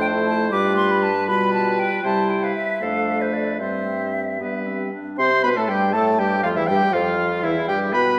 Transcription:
Already playing: F2 A3 D4 C5
0.01 G5
0.14 E4
0.27 A5
0.51 G2 G3 F4 B4 D6
0.77 C6
0.91 B5
1.03 A5
1.28 B2 G3 F4 B4 B5
1.54 A5
1.79 G5
2.03 C3 G3 E4 C5 A5
2.30 G5
2.43 B4 F5
2.55 E5
2.81 F2 A3 D4 A4 F5
3.19 B4 C5
3.34 D5
3.59 G2 G3 C4 C5 E5
4.40 G2 G3 B3 B4
4.66 C4
4.92 D4
5.17 C3 C4 C5 C6
5.43 B2 B3 B4 B5
5.55 A2 A3 A4 A5
5.68 G2 G3 G4 G5
5.92 A2 A3 A4 A5
6.18 G2 G3 G4 G5
6.43 F2 F3 F4 F5
6.56 E2 E3 E4 E5
6.67 G2 G3 G4 G5
6.93 F2 F3 F4 F5
7.43 E2 E3 E4 E5
7.68 G2 G3 G4 G5
7.93 B2 B3 B4 B5

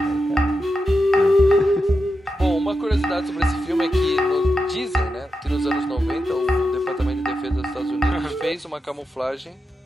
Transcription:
Already playing: D4
0.37 bombo rim, bombo low
0.61 F#4
0.76 bombo rim
0.85 G4, bombo low
1.14 bombo rim
1.39 bombo low
1.51 bombo rim
1.64 bombo rim
1.76 bombo rim
1.89 bombo low
2.27 bombo rim
2.40 D4, bombo low
2.91 D4, bombo low
3.04 bombo rim
3.42 bombo rim, bombo low
3.67 E4
3.80 bombo rim
3.92 F#4, bombo low
4.18 bombo rim
4.45 bombo low
4.57 bombo rim
4.95 bombo rim, bombo low
5.33 bombo rim
5.46 D4, bombo low
5.71 bombo rim
5.97 E4, bombo low
6.10 bombo rim
6.24 F#4
6.49 bombo rim, bombo low
6.87 bombo rim
7.00 D4, bombo low
7.26 bombo rim
7.51 bombo rim, bombo low
7.64 bombo rim
7.77 D4
7.90 bombo rim
8.02 bombo rim, bombo low
8.28 A4, bombo rim
8.41 B4, bombo rim

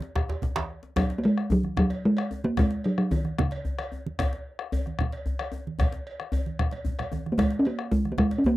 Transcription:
Already playing: F#3
0.00 djembe slap, high conga
0.15 bombo rim, bombo low, djembe slap, djembe tone
0.29 bombo rim, cowbell, high conga, djembe tone
0.42 bombo rim, djembe slap, low conga, djembe bass
0.56 bombo rim, cowbell, djembe slap, high conga, djembe tone
0.70 bombo rim
0.83 djembe slap
0.96 F#3, bombo rim, bombo low, cowbell, low conga, djembe bass
1.10 bombo rim, djembe slap
1.18 A#3
1.24 G#3, cowbell
1.38 bombo rim
1.50 F#3, djembe tone, djembe bass
1.63 bombo rim, djembe slap, high conga
1.77 F#3, bombo rim, bombo low, low conga
1.90 cowbell, djembe slap
2.04 G#3, djembe slap
2.17 bombo rim, cowbell, high conga
2.31 djembe tone
2.44 A#3, high conga
2.57 G#3, bombo rim, bombo low, cowbell, low conga, djembe bass
2.71 bombo rim, djembe slap
2.84 F#3, cowbell
2.98 F#3, bombo rim
3.11 D#3, cowbell, djembe tone, djembe bass
3.25 bombo rim, djembe slap, high conga
3.38 C#3, bombo rim, bombo low, low conga
3.51 cowbell, djembe slap
3.65 djembe slap, djembe bass
3.79 bombo rim, cowbell, high conga
3.92 djembe tone
4.06 high conga
4.19 bombo rim, bombo low, cowbell, djembe bass, low conga
4.33 bombo rim, djembe slap
4.59 bombo rim
4.72 cowbell, djembe tone, djembe bass
4.86 bombo rim, djembe slap, high conga
4.99 bombo rim, bombo low, low conga
5.12 cowbell, djembe slap
5.26 djembe slap, djembe bass
5.39 bombo rim, cowbell, high conga
5.52 djembe tone
5.67 high conga
5.79 bombo rim, bombo low, cowbell, djembe slap, djembe bass, low conga
5.92 djembe slap
6.07 cowbell
6.20 bombo rim, high conga
6.32 cowbell, djembe tone, djembe bass
6.46 high conga
6.59 bombo rim, bombo low, low conga
6.71 cowbell, djembe slap, low conga
6.85 djembe bass, low conga
6.99 bombo rim, cowbell, low conga
7.12 bombo rim, djembe tone, high conga
7.26 bombo rim, high conga
7.32 A#3
7.38 G#3, bombo rim, bombo low, cowbell, djembe bass, low conga
7.50 bombo rim, djembe slap
7.59 C#4
7.65 A#3, cowbell
7.79 bombo rim
7.91 G#3, djembe tone, djembe bass
8.05 bombo rim, djembe slap, high conga
8.12 A#3
8.18 G#3, bombo rim, bombo low, low conga
8.31 cowbell, djembe slap
8.38 C#4
8.44 A#3, djembe slap, djembe bass

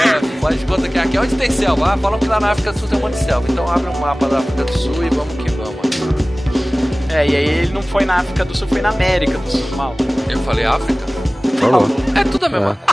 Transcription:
Already playing: C#4 E4 F#4 A4
0.05 snare, closed hi-hat
0.14 snare
0.22 F#3 C#4 E4 A4, snare, closed hi-hat
0.33 snare
0.41 F#1, kick, closed hi-hat
0.50 snare, closed hi-hat
0.59 snare
0.68 F#3 C#4 E4 A4, kick, closed hi-hat
0.78 snare, closed hi-hat
0.87 snare
0.95 snare, closed hi-hat
1.04 F#3 C#4 E4 A4, snare, closed hi-hat
1.14 F#1, snare, closed hi-hat
1.22 snare, closed hi-hat
1.32 snare, closed hi-hat
1.40 closed hi-hat
1.49 E1, snare, closed hi-hat
1.58 snare, closed hi-hat
1.67 A1, snare, closed hi-hat
1.77 snare, closed hi-hat
1.85 B1 B3 D4 F#4, kick, closed hi-hat
1.95 snare
2.03 closed hi-hat
2.13 B3 F#4 A4 D5
2.21 snare, closed hi-hat
2.31 closed hi-hat
2.40 snare, closed hi-hat
2.49 B3 F#4 A4 D5
2.58 kick, closed hi-hat
2.76 B1, closed hi-hat
2.93 B4, snare, closed hi-hat
3.03 snare
3.12 B3 F#4 A4 D5 E5, closed hi-hat
3.21 kick
3.30 B1, kick, closed hi-hat
3.49 snare, closed hi-hat
3.58 B3 F#4 A4 D5
3.67 closed hi-hat
3.76 snare, closed hi-hat
3.85 F#5
3.94 B3 F#4 A4 D5, closed hi-hat
4.03 C#2
4.21 D5, snare, closed hi-hat
4.30 snare, closed hi-hat
4.39 snare, closed hi-hat
4.48 B1, closed hi-hat
4.57 B3 F#4 A4 B4 D5, snare, closed hi-hat
4.75 B1, kick, closed hi-hat
4.85 snare
4.93 closed hi-hat
5.03 B3 F#4 A4 D5
5.11 snare, closed hi-hat
5.21 closed hi-hat
5.29 closed hi-hat
5.39 B3 F#4 A4 D5
5.48 kick, closed hi-hat
5.65 closed hi-hat
5.84 snare, closed hi-hat
5.93 snare
6.01 B3 F#4 A4 D5, closed hi-hat
6.11 kick
6.19 B1, kick, closed hi-hat
6.37 closed hi-hat
6.46 B3 F#4 A4 D5, kick
6.55 snare, closed hi-hat
6.65 snare
6.73 snare, closed hi-hat
6.78 snare, closed hi-hat
6.83 snare, closed hi-hat
6.92 B1, closed hi-hat
7.01 closed hi-hat
7.10 D2, closed hi-hat
7.28 E2, snare, closed hi-hat
7.37 snare
7.46 D2 B3 F#4 A4 D5, closed hi-hat
7.55 snare
7.64 F#1 C#4 E4 A4, kick, closed hi-hat
7.73 snare
7.82 closed hi-hat
7.91 F#3 C#4 E4 A4
8.00 snare, closed hi-hat
8.09 closed hi-hat
8.18 snare, closed hi-hat
8.27 F#3 C#4 E4 A4
8.36 kick, closed hi-hat
8.54 F#1, closed hi-hat
8.72 B4, snare, closed hi-hat
8.81 snare
8.91 F#3 C#4 E4 A4 E5, closed hi-hat
9.00 kick
9.08 F#1 C#5, kick, closed hi-hat
9.26 snare, closed hi-hat
9.36 F#3 C#4 E4 A4
9.45 B4, closed hi-hat
9.54 B4, snare, closed hi-hat
9.72 F#3 C#4 E4 A4, closed hi-hat
9.81 A1
9.99 snare, closed hi-hat
10.08 snare, closed hi-hat
10.17 snare, closed hi-hat
10.26 F#1, closed hi-hat
10.35 F#3 C#4 E4 A4, snare, closed hi-hat
10.45 A4
10.53 F#1, kick, closed hi-hat
10.63 snare
10.72 closed hi-hat
10.80 F#3 C#4 E4 A4
10.89 snare, closed hi-hat
10.99 closed hi-hat
11.07 snare, closed hi-hat
11.17 F#3 C#4 E4 A4
11.25 kick, closed hi-hat
11.44 snare, closed hi-hat
11.47 snare, closed hi-hat
11.53 snare, closed hi-hat
11.57 snare, closed hi-hat
11.61 snare, closed hi-hat
11.71 snare
11.80 F#3 C#4 E4 A4, snare, closed hi-hat
11.83 snare, closed hi-hat
11.88 snare, closed hi-hat
11.98 F#1, snare, closed hi-hat
12.07 snare, closed hi-hat
12.16 snare, closed hi-hat
12.25 F#3 C#4 E4 A4, snare, closed hi-hat
12.34 snare, closed hi-hat

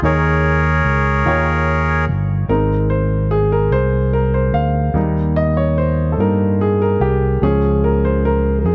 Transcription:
0.02 D#2 D#3 D#4 G#4 A#4 C#5
0.84 C#2
1.25 D#2 D#3 D#4 F4 C#5 G5
2.08 G1
2.48 G#1 G#3 C4 D#4 A#4
2.90 C5
3.31 G#4
3.52 A#4
3.71 C2 C5
4.13 A#4
4.34 C5
4.53 D2 F5
4.94 D#2 G3 A#3 D#4
5.36 D#5
5.57 C#5
5.78 C5
6.12 A4
6.17 G2 G3 A#3 D#4 A#4
6.61 G#4
6.82 A#4
7.00 C2 G4
7.42 C#2 F3 G#3 C#4 G#4
7.84 A#4
8.05 C5
8.25 A#4
8.59 A#4
8.64 F2 G#4

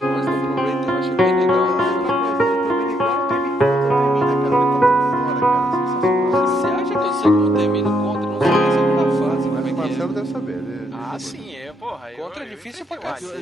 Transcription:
Already playing: C#3 C4 F4 G#4
0.27 F4
0.57 C4
0.88 F4
1.19 F#3
1.49 C#4
1.79 F4
2.09 C#4
2.40 A#4
2.70 F4
3.00 C#4
3.30 F4
3.60 C#3
3.90 B3
4.21 F4
4.52 B3
4.82 B4
5.13 F4
5.42 B3
5.73 F4
6.03 F#3
6.33 C#4
6.64 F4
6.95 C#4
7.25 G#2
7.55 C4
7.85 G#3
8.15 C4
8.41 C#3
8.45 F3 G#3
8.52 C4 G#4

